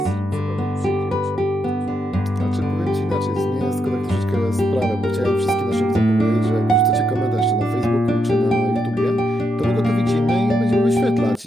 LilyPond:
\new Staff \with { instrumentName = "Nylon-string guitar" } { \time 4/4 \key g \major \tempo 4 = 64 << { r4 b'8 r2 r8 | \key g \minor r8. g''8 r4. fis''8 r8. | r8. g''8 r2 r8. | } \\ { g,16 d16 b16 g'8 g'16 b16 d16 g,16 b16 d16 g'16 b'16 g'16 b16 d16 | g,16 bes16 g'8 bes'16 g'16 g''16 bes16 a,16 d'16 fis'8 d''16 fis'16 fis''16 d'16 | bes,16 d'16 g'8 d''16 g'16 g''16 d'16 bes,16 bes16 g'16 g''16 d''16 g'16 g''16 d'16 | } >> }